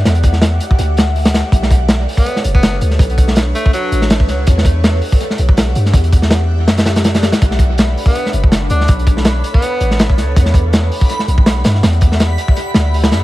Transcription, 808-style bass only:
X:1
M:4/4
L:1/8
Q:"Swing 16ths" 1/4=163
K:Edor
V:1 name="808-style bass" clef=bass
E,,3 z D,,3 z | B,,,3 z2 F,,,2 D,, | B,,,3 z2 A,,,2 C,, | E,,3 z2 B,,,2 G,, |
E,,4 F,,3 z | B,,,3 z2 F,,,2 D,, | B,,,3 z2 A,,,2 C,, | E,,3 z2 B,,,2 G,, |
E,,3 z2 D,,2 F,, |]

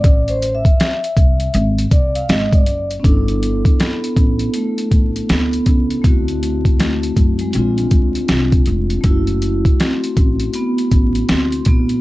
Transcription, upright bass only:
X:1
M:4/4
L:1/8
Q:"Swing 16ths" 1/4=80
K:G
V:1 name="Upright bass" clef=bass
A,,,2 z C,, _A,,, C,, A,,, _G,,, | G,,,2 z A,,, z A,,, D,, ^C,, | D,,3 F,, _B,,, D,, C,, =F,,, | F,,,2 z A,,, z A,,, D,, _B,,, |]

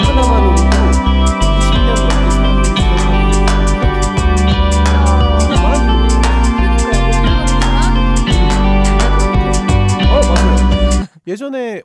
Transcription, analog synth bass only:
X:1
M:4/4
L:1/8
Q:"Swing 16ths" 1/4=87
K:G
V:1 name="Analog synth bass" clef=bass
C,,3 C,, G,,,4 | G,,,3 G,,, D,,4 | _B,,,3 B,,, =F,,,4 | G,,,3 G,,, G,, B,,,3 |]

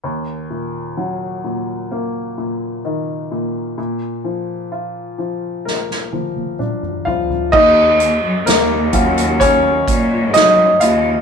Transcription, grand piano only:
X:1
M:4/4
L:1/8
Q:1/4=64
K:Ebm
V:1 name="Grand piano"
z8 | z6 z [Ff] | [Ee]2 [B,B]2 [Dd]2 [Ee] [Ff] |]
V:2 name="Grand piano" clef=bass
E,, B,, G, B,, B, B,, E, B,, | B,, F, F F, B F, =D F, | z3 [G,DF] z4 |]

